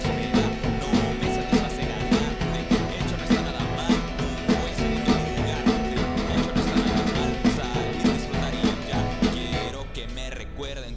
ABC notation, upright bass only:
X:1
M:4/4
L:1/8
Q:"Swing" 1/4=203
K:E
V:1 name="Upright bass" clef=bass
F,, z G,, z A,, z G,, z | F,, z E,, z D,, z B,,, z | E,,, z G,,, z A,,, z B,,, z | G,,, z ^A,,, z B,,, z C,, z |
B,,, z D,, z G,, z F,, z | E,, z D,, z E,, z C,, z | B,,, z A,,, z G,,, z D,, z | E,, z F,, z G,, z E,, z |
E,, z6 z |]